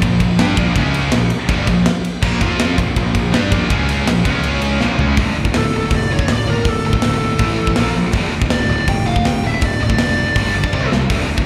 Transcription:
0.02 A#1 A#2 F3, kick, ride
0.20 A#1 A#2 F3, kick, ride
0.39 G2 G3 D4 G4, snare, ride
0.57 A#1 A#2 F3 A#3, kick, ride
0.76 C#2 C#3 G#3 C#4, kick, ride
0.94 ride
1.12 A#1 A#2 F3, snare, ride
1.30 ride
1.49 G1 G2 D3 G3, kick, ride
1.67 A#1 A#2 F3, kick, ride
1.86 snare, ride
2.05 ride
2.23 A#1 A#2 F3 A#3, kick, crash
2.41 F2 F3 C4 F4, kick, ride
2.60 snare, ride
2.78 A#1 A#2 F3, kick, ride
2.96 A#1 A#2 F3, kick, ride
3.15 A#1 A#2 F3, kick, ride
3.34 G2 G3 D4 G4, snare, ride
3.52 A#1 A#2 F3 A#3, kick, ride
3.69 C#2 C#3 G#3 C#4, kick, ride
3.89 ride
4.07 A#1 A#2 F3, snare, ride
4.25 C#2 C#3 G#3 C#4, kick, ride
4.43 ride
4.62 ride
4.80 A#1 A#2 F3 A#3, snare
4.98 C#2 C#3 G#3 C#4, floor tom
5.17 D1 D2 A2 D3, kick, open hi-hat
5.36 D1 D2 A2
5.45 D2 A2, kick
5.53 D1 D2 A2, snare, open hi-hat
5.57 A4
5.62 D2 A2
5.73 D1 D2 A2 A4
5.81 D2 A2
5.90 F1 D2 A2 D5, kick, open hi-hat
6.11 D2 A2 C#5
6.19 D2 A2, kick
6.28 D1 D2 A2, snare, open hi-hat
6.32 D5
6.46 D1 D2 A2 A#4
6.57 D2 A2
6.65 D1 D2 A2 A4, kick, open hi-hat
6.85 D1 D2 A2 A4
6.93 D2 A2, kick
7.02 D1 D2 A2, snare, open hi-hat
7.14 D2 A2
7.23 D2 A2
7.32 D2 A2
7.39 A1 A2 E3 A3, kick, open hi-hat
7.59 A2 E3
7.67 A2 E3, kick
7.76 A#1 A#2 F3, snare, open hi-hat
7.80 A#3
7.94 A#1 A#2 F3
7.99 A#2 F3
8.04 A#2 F3
8.08 A#2
8.12 D1 D2 A2, kick, open hi-hat
8.17 A2 D3
8.32 D1 D2 A2
8.36 D2
8.42 A2, kick
8.46 D2
8.50 D1 D2 A2 D5, snare, open hi-hat
8.63 D2 A2
8.69 D1 D2 A2 D5
8.80 D2 A2
8.87 F1 D2 A2 G5, kick, open hi-hat
9.07 D2 A2 F5
9.16 D2 A2, kick
9.25 D1 D2 A2 G5, snare, open hi-hat
9.44 D1 D2 A2 E5
9.54 D2 A2
9.61 D1 D2 A2 D5, kick, open hi-hat
9.80 D1 D2 A2 D5
9.89 D2 A2, kick
9.98 F1 D2 A2, snare, open hi-hat
10.08 D2 A2
10.17 D2 A2
10.28 D2 A2
10.35 G1 G2 D3 G3, kick, open hi-hat
10.54 G2 D3
10.63 G2 D3, kick
10.72 C2 C3 G3 C4, kick
10.92 C2 C3 G3, snare
11.00 C3 G3
11.10 D1 D2 A2 D3, kick, open hi-hat
11.28 D1 D2 A2
11.38 D2 A2, kick

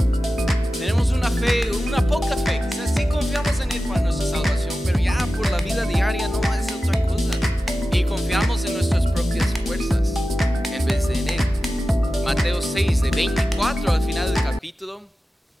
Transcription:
Already playing: A3 E4 B4 C5
0.00 A1 C4 E4 G4 A4 C5 E5
0.13 E3, cabasa
0.24 A4 E5, open hi-hat, cabasa
0.38 A1 C4 E4 G4 A4 E5, muted conga, low conga, cabasa
0.49 kick, clap, high conga, cabasa
0.64 cabasa
0.73 E3, open hi-hat, high conga, cabasa
0.88 E2, mid tom, cabasa
0.98 C4, kick, high conga, cabasa
1.12 E3, muted conga, cabasa
1.23 A1, open hi-hat, high conga, low conga, cabasa
1.37 A3, high conga, cabasa
1.48 A3, kick, clap, cabasa
1.62 E1, finger snap, cabasa
1.72 open hi-hat, high conga, cabasa
1.87 E4, muted conga, cabasa
1.97 G1 G3 D4 E4 G4 A4 B4 E5, kick, low conga, cabasa
2.12 cabasa
2.22 G5, open hi-hat, cabasa
2.36 G1 D4 E4 G4 B4 E5, muted conga, cabasa
2.46 B3 E5, kick, clap, high conga, cabasa
2.61 G3, cabasa
2.72 B3, finger snap, open hi-hat, muted conga, cabasa
2.86 D2 B3, cabasa
2.96 G4 D5, finger snap, kick, cabasa
3.10 D3, muted conga, cabasa
3.21 G1, open hi-hat, high conga, cabasa
3.36 finger snap, cabasa
3.46 kick, clap, mid tom, muted conga, high conga, cabasa
3.60 D1, cabasa
3.71 B3, finger snap, open hi-hat, high conga, cabasa
3.85 B3, muted conga, high conga, cabasa
3.95 G1 B3 D4 E4 G4 B4 E5, kick, low conga, cabasa
4.10 D3, cabasa
4.20 G4 D5, open hi-hat, cabasa
4.35 G1 D4 E4 G4 B4 E5, muted conga, low conga, cabasa
4.45 kick, clap, high conga, cabasa
4.60 cabasa
4.70 D3, open hi-hat, high conga, cabasa
4.84 D2, mid tom, cabasa
4.95 B3, kick, high conga, cabasa
5.09 D3, muted conga, cabasa
5.19 G1, finger snap, mid tom, open hi-hat, high conga, low conga, cabasa
5.34 G3, high conga, cabasa
5.44 G3 D5, kick, clap, muted conga, cabasa
5.59 G1, finger snap, low conga, cabasa
5.69 E5, open hi-hat, high conga, cabasa
5.83 D4, muted conga, cabasa
5.94 A1 A3 C4 E4 G4 A4 C5 E5 G5, kick, low conga, cabasa
6.09 cabasa
6.19 A5, open hi-hat, cabasa
6.33 A1 C4 E4 G4 A4 E5, muted conga, cabasa
6.43 C4 G5, kick, clap, high conga, cabasa
6.58 A3, cabasa
6.68 C4, finger snap, open hi-hat, muted conga, cabasa
6.83 E2 C4, cabasa
6.93 A4 E5, finger snap, kick, cabasa
7.08 E3, muted conga, cabasa
7.18 A1, open hi-hat, high conga, cabasa
7.33 finger snap, cabasa
7.43 kick, clap, mid tom, muted conga, high conga, cabasa
7.57 E1, cabasa
7.67 C4 D5, finger snap, open hi-hat, high conga, cabasa
7.82 C4, muted conga, high conga, cabasa
7.92 A1 C4 D4 E4 G4 A4 C5 E5, kick, cabasa
8.07 E3, cabasa
8.17 A4, open hi-hat, cabasa
8.31 A1 C4 E4 G4 A4 E5, muted conga, low conga, cabasa
8.42 kick, clap, high conga, cabasa
8.57 cabasa
8.67 E3 D5, open hi-hat, high conga, cabasa
8.81 E2, mid tom, cabasa
8.92 C4 E5, kick, high conga, cabasa
9.06 E3, muted conga, cabasa
9.16 A1, open hi-hat, high conga, low conga, cabasa
9.31 A3, high conga, cabasa
9.41 A3, kick, clap, muted conga, cabasa
9.55 E1, finger snap, cabasa
9.66 open hi-hat, high conga, cabasa
9.80 E4, muted conga, cabasa
9.91 G1 G3 D4 E4 G4 A4 B4 E5, kick, low conga, cabasa
10.06 cabasa
10.16 G5, open hi-hat, cabasa
10.29 G1 D4 E4 G4 B4 E5, muted conga, cabasa
10.40 B3 E5, kick, clap, high conga, cabasa
10.55 G3, cabasa
10.65 B3, finger snap, open hi-hat, muted conga, cabasa
10.79 D2 B3, cabasa
10.90 G4 D5, finger snap, kick, cabasa
11.04 D3, muted conga, cabasa
11.15 G1, open hi-hat, high conga, cabasa
11.29 finger snap, cabasa
11.39 kick, clap, mid tom, muted conga, high conga, cabasa
11.54 D1, cabasa
11.63 B3, finger snap, open hi-hat, high conga, cabasa
11.78 B3, muted conga, high conga, cabasa
11.89 G1 B3 D4 E4 G4 B4 E5, kick, cabasa
12.03 D3, cabasa
12.08 E5
12.14 G4 D5, open hi-hat, cabasa
12.28 G1 D4 E4 G4 B4 E5, muted conga, low conga, cabasa
12.38 kick, clap, high conga, cabasa
12.53 cabasa
12.63 D3, open hi-hat, high conga, cabasa
12.78 D2, mid tom, cabasa
12.88 B3, kick, high conga, cabasa
13.02 D3, muted conga, cabasa
13.12 G1 D4 E4 G4 B4 E5, finger snap, open hi-hat, high conga, low conga, cabasa
13.27 G3, high conga, cabasa
13.38 G3 E5, kick, clap, cabasa
13.52 D1 D4 E4 G4 B4 E5, finger snap, cabasa
13.62 open hi-hat, high conga, cabasa
13.77 D4, muted conga, cabasa
13.87 A1 A3 C4 E4 G4 A4 C5 E5 G5, kick, low conga, cabasa
14.02 cabasa
14.12 open hi-hat, cabasa
14.26 A1 C4 E4 G4 A4 E5, muted conga, cabasa
14.36 C4 A5, kick, clap, high conga, cabasa
14.51 A3, cabasa

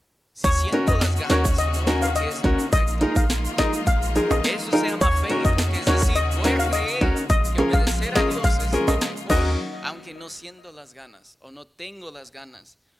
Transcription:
0.44 D#2 C#3 D#3 A#3 C#4 F#4 C#5, kick, closed hi-hat, shaker
0.59 shaker
0.72 C#4 D#4 F#4 A#4, closed hi-hat
0.87 F2 D#5, kick, shaker
1.01 cross-stick, snare, closed hi-hat, shaker
1.16 shaker
1.29 D#2 C#4 D#4 F#4 A#4 C#5, cross-stick, snare, closed hi-hat, shaker
1.45 muted nylon-string guitar stroke, kick, shaker
1.58 D#5, closed hi-hat, shaker
1.74 shaker
1.86 C#4 D#4 F#4 A#4, snare, closed hi-hat, shaker
2.02 F5, shaker
2.15 D#5, closed hi-hat, shaker
2.31 shaker
2.44 C#2 C#4 D#4 F#4 A#4, kick, closed hi-hat
2.59 shaker
2.72 A#1 F3 G#3 F4 D#5, kick, closed hi-hat, shaker
2.87 shaker
3.01 D#4 F4 G#4 A#4, closed hi-hat
3.16 A#1 F5, kick, shaker
3.30 cross-stick, snare, closed hi-hat, shaker
3.45 shaker
3.58 D#4 F4 G#4 A#4 D#5, kick, cross-stick, snare, closed hi-hat, shaker
3.73 muted nylon-string guitar stroke, shaker
3.87 A#1 F5, kick, closed hi-hat, shaker
4.02 shaker
4.15 D#4 F4 G#4 A#4, closed hi-hat, shaker
4.31 A#1 D#5, high timbale, shaker
4.44 cross-stick, snare, closed hi-hat, shaker
4.59 shaker
4.72 D#4 F4 G#4 A#4, closed hi-hat
4.88 shaker
5.01 D#2 C#3 C#4 F#4 C#5, kick, closed hi-hat, shaker
5.16 shaker
5.29 C#4 D#4 F#4 A#4, closed hi-hat
5.45 F2 D#5, kick, shaker
5.58 cross-stick, snare, closed hi-hat, shaker
5.74 shaker
5.86 D#2 C#4 D#4 F#4 A#4 C#5, cross-stick, snare, closed hi-hat, shaker
6.02 muted nylon-string guitar stroke, kick, shaker
6.15 D#5, closed hi-hat, shaker
6.31 shaker
6.44 C#4 D#4 F#4 A#4, snare, closed hi-hat, shaker
6.59 F5, shaker
6.73 D#5, closed hi-hat, shaker
6.88 shaker
7.01 C#2 C#4 D#4 F#4 A#4, kick, closed hi-hat
7.17 shaker
7.30 A#1 C#3 F3 G#3 F4 D#5, kick, closed hi-hat, shaker
7.45 shaker
7.58 C#4 F4 G#4 A#4, closed hi-hat, high timbale
7.73 A#1 F5, kick, shaker
7.87 cross-stick, snare, closed hi-hat, shaker
8.02 shaker
8.15 C#4 F4 G#4 A#4 D#5, kick, cross-stick, snare, closed hi-hat, shaker
8.30 muted nylon-string guitar stroke, shaker
8.44 A#1 F5, kick, closed hi-hat, shaker
8.60 shaker
8.72 C#4 F4 G#4 A#4, closed hi-hat, shaker
8.88 A#1 D#5, high timbale, shaker
9.01 cross-stick, snare, closed hi-hat, shaker
9.17 shaker
9.29 D#2 D#3 F#3 A#3 C#4 D#4 F#4 A#4 D#5, kick, crash, shaker

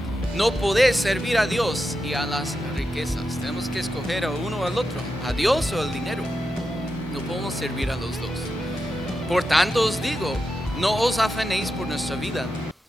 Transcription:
0.07 C2 C3 G3, floor tom
0.22 E1 E2 B2 E3 D5, kick, crash
0.56 G1, kick, ride
0.87 B1 B4, ride
1.19 ride
1.50 B1 A4, snare, ride
1.83 ride
2.14 D2 E4, ride
2.44 E2 B2 E3, ride
2.76 E1 E2 B2 E3, kick, ride
3.09 E1, kick, ride
3.41 G1, ride
3.73 ride
4.04 B1, snare, ride
4.36 ride
4.66 C2, ride
4.84 snare
4.97 E2 B2 E3, ride
5.29 E1 E2 B2 E3 A4, kick, ride
5.45 D5
5.61 G1 E5, kick, ride
5.77 G5
5.93 B1, ride
6.24 E5, ride
6.56 B1, snare, ride
6.88 ride
7.19 D2, ride
7.50 E2 B2 E3, ride
7.82 E1 E2 B2 E3, kick, ride
8.13 E1 A4, ride
8.29 B4
8.45 G1 A4, ride
8.60 B4
8.74 D5, ride
8.92 B4
9.06 B1 D5, snare, ride
9.22 E5
9.39 D5, ride
9.55 E5
9.70 C2 G5, ride
9.86 E5, snare
10.01 E2 B2 E3 G5, ride
10.17 A5
10.32 E1 E2 B2 G5, kick, crash
10.36 E3
10.49 A5
10.65 G1 B5, kick, ride
10.96 B1 G5, ride
11.30 ride
11.60 B1, snare, ride
11.93 ride
12.23 D2, ride
12.41 snare
12.54 E2 B2 E3, ride

